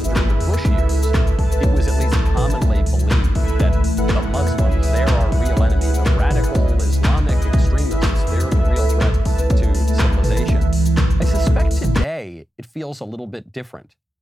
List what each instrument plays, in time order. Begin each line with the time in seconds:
Already playing: ambient pad C#3 G#3 B3 E4
0.04 sub bass G#1, analog polysynth E4 G#4 B4 E5, closed hi-hat, cabasa
0.16 kick, cross-stick, clap, closed hi-hat, cabasa
0.29 cabasa
0.40 sub bass E2, open hi-hat
0.54 cross-stick, closed hi-hat, cabasa
0.64 sub bass C#2, ambient pad B2 E3 A3, analog polysynth E4 A4 B4 E5, kick, closed hi-hat, cabasa
0.78 cabasa
0.89 marimba A4, open hi-hat
1.03 marimba A4, closed hi-hat, cabasa
1.14 kick, cross-stick, clap, closed hi-hat, mid tom, cabasa
1.27 closed hi-hat, cabasa
1.39 sub bass C#2, analog polysynth E4 A4 B4 A5, kick, open hi-hat
1.52 marimba B4, closed hi-hat, cabasa
1.63 marimba C#5, kick, closed hi-hat, cabasa
1.76 closed hi-hat, cabasa
1.88 open hi-hat
2.01 closed hi-hat, cabasa
2.13 kick, cross-stick, clap, closed hi-hat, mid tom, cabasa
2.26 cabasa
2.37 sub bass G#1, marimba B4, mid tom, open hi-hat
2.50 cross-stick, closed hi-hat, cabasa
2.62 sub bass C#2, analog polysynth E4 A4 B4 E5, kick, closed hi-hat, cabasa
2.75 cabasa
2.86 open hi-hat
2.99 closed hi-hat, cabasa
3.11 kick, cross-stick, clap, closed hi-hat, mid tom, cabasa
3.24 closed hi-hat, cabasa
3.35 sub bass C#2, analog polysynth E4 A4 B4 E5, kick, open hi-hat
3.48 closed hi-hat, cabasa
3.60 kick, closed hi-hat, mid tom, cabasa
3.73 closed hi-hat, cabasa
3.84 open hi-hat
3.97 sub bass G#1, analog polysynth E4 A4 B4 F#5, closed hi-hat, cabasa
4.09 kick, cross-stick, clap, closed hi-hat, cabasa
4.22 cabasa
4.34 sub bass E2, open hi-hat
4.47 cross-stick, closed hi-hat, cabasa
4.58 sub bass C#2, ambient pad C#3 G#3 B3 E4, analog polysynth E4 G#4 B4 E5, marimba C#5, kick, closed hi-hat, cabasa
4.72 cabasa
4.83 marimba E5, open hi-hat
4.96 closed hi-hat, cabasa
5.08 kick, cross-stick, clap, closed hi-hat, mid tom, cabasa
5.21 closed hi-hat, cabasa
5.32 sub bass C#2, analog polysynth E4 G#4 B4 F#5, marimba E5, kick, open hi-hat
5.45 closed hi-hat, cabasa
5.57 marimba C#5, kick, closed hi-hat, cabasa
5.70 closed hi-hat, cabasa
5.81 open hi-hat
5.94 closed hi-hat, cabasa
6.06 marimba B4, kick, cross-stick, clap, closed hi-hat, mid tom, cabasa
6.19 cabasa
6.30 sub bass G#1, mid tom, open hi-hat
6.44 cross-stick, closed hi-hat, cabasa
6.49 marimba E5
6.55 sub bass C#2, analog polysynth E4 G#4 B4 D#5, marimba C#5, kick, closed hi-hat, cabasa
6.68 cabasa
6.80 open hi-hat
6.93 closed hi-hat, cabasa
7.04 kick, cross-stick, clap, closed hi-hat, mid tom, cabasa
7.17 closed hi-hat, cabasa
7.29 sub bass C#2, analog polysynth E4 G#4 B4 D#5, kick, open hi-hat
7.42 closed hi-hat, cabasa
7.53 kick, closed hi-hat, mid tom, cabasa
7.66 closed hi-hat, cabasa
7.78 open hi-hat
7.91 sub bass G#1, analog polysynth E4 G#4 B4 E5, closed hi-hat, cabasa
8.03 kick, cross-stick, clap, closed hi-hat, cabasa
8.16 cabasa
8.27 sub bass E2, open hi-hat
8.40 cross-stick, closed hi-hat, cabasa
8.51 sub bass C#2, ambient pad E3 A3 E4, analog polysynth E4 A4 B4 E5, kick, closed hi-hat, cabasa
8.65 cabasa
8.76 marimba A4, open hi-hat
8.89 marimba A4, closed hi-hat, cabasa
9.01 kick, cross-stick, clap, closed hi-hat, mid tom, cabasa
9.14 closed hi-hat, cabasa
9.25 sub bass C#2, analog polysynth E4 A4 B4 A5, kick, open hi-hat
9.38 marimba B4, closed hi-hat, cabasa
9.50 marimba C#5, kick, closed hi-hat, cabasa
9.63 closed hi-hat, cabasa
9.75 open hi-hat
9.88 closed hi-hat, cabasa
9.99 kick, cross-stick, clap, closed hi-hat, mid tom, cabasa
10.13 cabasa
10.24 sub bass G#1, marimba B4, mid tom, open hi-hat
10.37 cross-stick, closed hi-hat, cabasa
10.48 sub bass C#2, analog polysynth E4 A4 B4 E5, kick, closed hi-hat, cabasa
10.61 closed hi-hat, cabasa
10.73 open hi-hat
10.86 closed hi-hat, cabasa
10.97 kick, cross-stick, clap, closed hi-hat, mid tom, cabasa
11.10 closed hi-hat, cabasa
11.22 sub bass C#2, analog polysynth E4 A4 B4 E5, kick, open hi-hat
11.35 closed hi-hat, cabasa
11.46 kick, closed hi-hat, mid tom, cabasa
11.60 closed hi-hat, cabasa
11.71 open hi-hat
11.84 sub bass G#1, closed hi-hat, mid tom, cabasa
11.96 kick, cross-stick, clap, closed hi-hat, cabasa